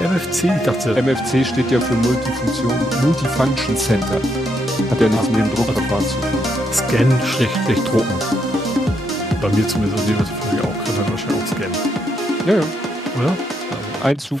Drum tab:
HH |----------------|xxoxxxoxxxoxxxox|xxo-xxoxxxoxxxox|xxoxxxoxxxoxxxox|
CG |----------------|------o--o-----o|------o----o-o-o|------o--o-----o|
BD |----------------|----------------|----------------|----------------|

HH |xxoxxxoxxxoxxxox|xxoxxxoxxxoxxxox|xxoxxxoxxxoxxxox|xxoxxxoxxxoxxxox|
CG |------o----o-o-o|------o--o-----o|------o----o-o-o|------o--o-----o|
BD |----------------|o---o---o---o---|o---o---o---o---|o-o-o-o-o-o-o-o-|